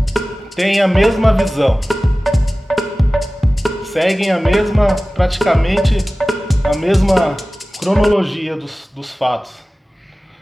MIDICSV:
0, 0, Header, 1, 2, 480
1, 0, Start_track
1, 0, Tempo, 437956
1, 649, Time_signature, 4, 2, 24, 8
1, 8913, End_track
2, 0, Start_track
2, 0, Title_t, "Drums"
2, 84, Note_on_c, 9, 82, 52
2, 174, Note_off_c, 9, 82, 0
2, 174, Note_on_c, 9, 37, 99
2, 174, Note_on_c, 9, 82, 56
2, 284, Note_off_c, 9, 37, 0
2, 284, Note_off_c, 9, 82, 0
2, 566, Note_on_c, 9, 82, 30
2, 650, Note_off_c, 9, 82, 0
2, 650, Note_on_c, 9, 82, 54
2, 760, Note_off_c, 9, 82, 0
2, 808, Note_on_c, 9, 82, 51
2, 918, Note_off_c, 9, 82, 0
2, 1034, Note_on_c, 9, 36, 60
2, 1044, Note_on_c, 9, 77, 50
2, 1137, Note_on_c, 9, 37, 106
2, 1137, Note_on_c, 9, 82, 58
2, 1144, Note_off_c, 9, 36, 0
2, 1153, Note_off_c, 9, 77, 0
2, 1247, Note_off_c, 9, 37, 0
2, 1247, Note_off_c, 9, 82, 0
2, 1362, Note_on_c, 9, 36, 106
2, 1472, Note_off_c, 9, 36, 0
2, 1521, Note_on_c, 9, 77, 58
2, 1521, Note_on_c, 9, 82, 29
2, 1611, Note_off_c, 9, 82, 0
2, 1611, Note_on_c, 9, 82, 53
2, 1631, Note_off_c, 9, 77, 0
2, 1720, Note_off_c, 9, 82, 0
2, 1842, Note_on_c, 9, 36, 59
2, 1951, Note_off_c, 9, 36, 0
2, 1999, Note_on_c, 9, 82, 56
2, 2086, Note_off_c, 9, 82, 0
2, 2086, Note_on_c, 9, 37, 107
2, 2086, Note_on_c, 9, 82, 55
2, 2196, Note_off_c, 9, 37, 0
2, 2196, Note_off_c, 9, 82, 0
2, 2233, Note_on_c, 9, 36, 99
2, 2342, Note_off_c, 9, 36, 0
2, 2477, Note_on_c, 9, 77, 65
2, 2477, Note_on_c, 9, 82, 32
2, 2561, Note_on_c, 9, 36, 122
2, 2564, Note_off_c, 9, 82, 0
2, 2564, Note_on_c, 9, 82, 57
2, 2586, Note_off_c, 9, 77, 0
2, 2671, Note_off_c, 9, 36, 0
2, 2674, Note_off_c, 9, 82, 0
2, 2714, Note_on_c, 9, 82, 52
2, 2824, Note_off_c, 9, 82, 0
2, 2960, Note_on_c, 9, 77, 50
2, 3045, Note_on_c, 9, 37, 105
2, 3045, Note_on_c, 9, 82, 57
2, 3070, Note_off_c, 9, 77, 0
2, 3155, Note_off_c, 9, 37, 0
2, 3155, Note_off_c, 9, 82, 0
2, 3283, Note_on_c, 9, 36, 112
2, 3392, Note_off_c, 9, 36, 0
2, 3439, Note_on_c, 9, 77, 57
2, 3526, Note_on_c, 9, 82, 53
2, 3549, Note_off_c, 9, 77, 0
2, 3635, Note_off_c, 9, 82, 0
2, 3763, Note_on_c, 9, 36, 102
2, 3872, Note_off_c, 9, 36, 0
2, 3918, Note_on_c, 9, 82, 56
2, 4004, Note_off_c, 9, 82, 0
2, 4004, Note_on_c, 9, 37, 104
2, 4004, Note_on_c, 9, 82, 55
2, 4114, Note_off_c, 9, 37, 0
2, 4114, Note_off_c, 9, 82, 0
2, 4397, Note_on_c, 9, 82, 30
2, 4486, Note_off_c, 9, 82, 0
2, 4486, Note_on_c, 9, 82, 52
2, 4596, Note_off_c, 9, 82, 0
2, 4636, Note_on_c, 9, 82, 48
2, 4745, Note_off_c, 9, 82, 0
2, 4877, Note_on_c, 9, 36, 59
2, 4879, Note_on_c, 9, 77, 47
2, 4970, Note_on_c, 9, 37, 108
2, 4970, Note_on_c, 9, 82, 53
2, 4986, Note_off_c, 9, 36, 0
2, 4988, Note_off_c, 9, 77, 0
2, 5079, Note_off_c, 9, 37, 0
2, 5079, Note_off_c, 9, 82, 0
2, 5205, Note_on_c, 9, 36, 101
2, 5315, Note_off_c, 9, 36, 0
2, 5360, Note_on_c, 9, 77, 52
2, 5360, Note_on_c, 9, 82, 30
2, 5452, Note_off_c, 9, 82, 0
2, 5452, Note_on_c, 9, 82, 52
2, 5470, Note_off_c, 9, 77, 0
2, 5561, Note_off_c, 9, 82, 0
2, 5686, Note_on_c, 9, 36, 58
2, 5795, Note_off_c, 9, 36, 0
2, 5839, Note_on_c, 9, 82, 51
2, 5930, Note_off_c, 9, 82, 0
2, 5930, Note_on_c, 9, 37, 105
2, 5930, Note_on_c, 9, 82, 52
2, 6040, Note_off_c, 9, 37, 0
2, 6040, Note_off_c, 9, 82, 0
2, 6079, Note_on_c, 9, 36, 100
2, 6189, Note_off_c, 9, 36, 0
2, 6324, Note_on_c, 9, 77, 60
2, 6324, Note_on_c, 9, 82, 30
2, 6408, Note_on_c, 9, 36, 110
2, 6411, Note_off_c, 9, 82, 0
2, 6411, Note_on_c, 9, 82, 52
2, 6433, Note_off_c, 9, 77, 0
2, 6517, Note_off_c, 9, 36, 0
2, 6521, Note_off_c, 9, 82, 0
2, 6567, Note_on_c, 9, 82, 49
2, 6653, Note_on_c, 9, 46, 68
2, 6677, Note_off_c, 9, 82, 0
2, 6762, Note_off_c, 9, 46, 0
2, 6799, Note_on_c, 9, 77, 46
2, 6891, Note_on_c, 9, 37, 109
2, 6891, Note_on_c, 9, 82, 52
2, 6909, Note_off_c, 9, 77, 0
2, 7000, Note_off_c, 9, 37, 0
2, 7000, Note_off_c, 9, 82, 0
2, 7127, Note_on_c, 9, 36, 103
2, 7129, Note_on_c, 9, 46, 67
2, 7237, Note_off_c, 9, 36, 0
2, 7239, Note_off_c, 9, 46, 0
2, 7286, Note_on_c, 9, 77, 55
2, 7374, Note_on_c, 9, 82, 50
2, 7396, Note_off_c, 9, 77, 0
2, 7483, Note_off_c, 9, 82, 0
2, 7607, Note_on_c, 9, 36, 97
2, 7609, Note_on_c, 9, 46, 76
2, 7716, Note_off_c, 9, 36, 0
2, 7718, Note_off_c, 9, 46, 0
2, 7765, Note_on_c, 9, 82, 51
2, 7855, Note_off_c, 9, 82, 0
2, 7855, Note_on_c, 9, 37, 101
2, 7855, Note_on_c, 9, 82, 53
2, 7965, Note_off_c, 9, 37, 0
2, 7965, Note_off_c, 9, 82, 0
2, 8095, Note_on_c, 9, 46, 64
2, 8204, Note_off_c, 9, 46, 0
2, 8251, Note_on_c, 9, 82, 29
2, 8333, Note_off_c, 9, 82, 0
2, 8333, Note_on_c, 9, 82, 53
2, 8443, Note_off_c, 9, 82, 0
2, 8483, Note_on_c, 9, 82, 51
2, 8572, Note_on_c, 9, 46, 73
2, 8593, Note_off_c, 9, 82, 0
2, 8682, Note_off_c, 9, 46, 0
2, 8717, Note_on_c, 9, 36, 57
2, 8724, Note_on_c, 9, 77, 49
2, 8811, Note_on_c, 9, 37, 104
2, 8811, Note_on_c, 9, 82, 54
2, 8827, Note_off_c, 9, 36, 0
2, 8833, Note_off_c, 9, 77, 0
2, 8913, Note_off_c, 9, 37, 0
2, 8913, Note_off_c, 9, 82, 0
2, 8913, End_track
0, 0, End_of_file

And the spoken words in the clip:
têm a mesma visão, seguem a mesma, praticamente a mesma cronologia dos, dos fatos.